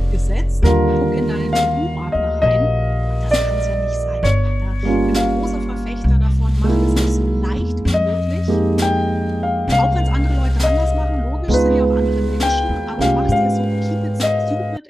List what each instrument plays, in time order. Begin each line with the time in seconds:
Already playing: upright bass F1, grand piano G#3 C4 D4 F4 G4
0.62 upright bass D#2, grand piano D3 G3 A#3 A#4, brush sweep, snare
0.67 grand piano F4
1.53 grand piano F5, snare, hi-hat pedal
2.12 upright bass D2, grand piano D#5
2.42 upright bass A#1, grand piano D#5, brush sweep
3.31 grand piano D5, snare, hi-hat pedal
4.23 upright bass G1, grand piano C#5, brush sweep, snare
4.83 grand piano G3 A#3 C#4
4.88 grand piano F4
5.14 grand piano F5, snare, hi-hat pedal
6.04 upright bass C2, brush sweep
6.64 grand piano G#3 A#3 D#4
6.69 grand piano E4
6.96 snare, hi-hat pedal
7.57 upright bass E2
7.85 upright bass F2, brush sweep, snare
7.94 grand piano D#5
8.48 grand piano G#3 A#3 D#4 G4
8.78 snare, hi-hat pedal
8.82 grand piano G5
9.43 grand piano F5
9.68 upright bass C2, brush sweep, snare
9.72 grand piano F5
10.60 grand piano D#5, snare, hi-hat pedal
11.48 upright bass C#2, grand piano G#3 B3 D#4 F4, brush sweep
11.54 grand piano B4
12.40 grand piano G5, snare, hi-hat pedal
12.69 upright bass D#2
12.98 upright bass C2, grand piano C#4 F4 G4 F5, snare
13.28 upright bass G#2, grand piano F5, brush sweep
14.20 grand piano D#5, snare, hi-hat pedal